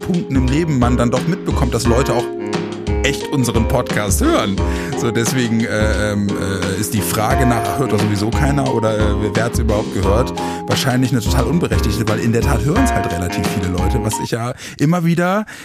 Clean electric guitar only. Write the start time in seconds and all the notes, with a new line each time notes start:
Already playing: G#4
1.86 F4
2.89 G#4
3.22 A#4
3.56 C5
4.92 G#4
7.30 F5
8.34 G#5
8.68 A#5
9.01 C6
10.37 G#5
12.77 F5
13.80 G#5
14.13 A#5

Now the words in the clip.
Punkten im Leben man dann doch mitbekommt, dass Leute auch echt unseren Podcast hören. So deswegen äh, ähm, äh, ist die Frage nach hört doch sowieso keiner oder äh, wer hat's überhaupt gehört wahrscheinlich eine total unberechtigte, weil in der Tat hören es halt relativ viele Leute, was ich ja immer wieder